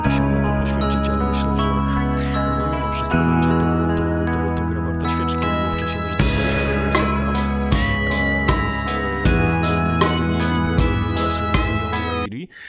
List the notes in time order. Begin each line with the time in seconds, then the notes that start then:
Already playing: G#3
0.04 C#2 C#3 C#4 E4 B4 G#6
0.44 G#3
0.81 G#3 E6
1.20 B3
1.59 E4 C#6
1.97 B3
2.34 G#3 E6
2.73 E4
3.11 E2 E3 B3 F#4 G#4 F#6
3.50 G#3 E6
3.89 G#3
4.27 B3 G#6
5.05 B3 E6
5.43 G#3 E5
5.82 G#6
6.19 C#2 C#3 C#4 E4 B4 G#5 G#6, kick, crash
6.58 G#3, closed hi-hat
6.95 E4 E6, cross-stick, closed hi-hat
7.34 B3, closed hi-hat
7.72 C#3 B5 C#6, kick, closed hi-hat
8.10 G#3, closed hi-hat
8.48 E4 A#5 E6, kick, cross-stick, closed hi-hat
8.87 B3, closed hi-hat
9.24 E2 E3 B3 F#4 G#4 G#5 F#6, kick, closed hi-hat
9.63 G#3 E6, closed hi-hat
10.01 F#5, cross-stick, closed hi-hat
10.40 B3 G#6, closed hi-hat
10.78 E3 E5, kick, closed hi-hat
11.16 G#3 E6, closed hi-hat
11.54 E5, kick, cross-stick, closed hi-hat
11.93 B3 G#6, closed hi-hat
12.10 D#5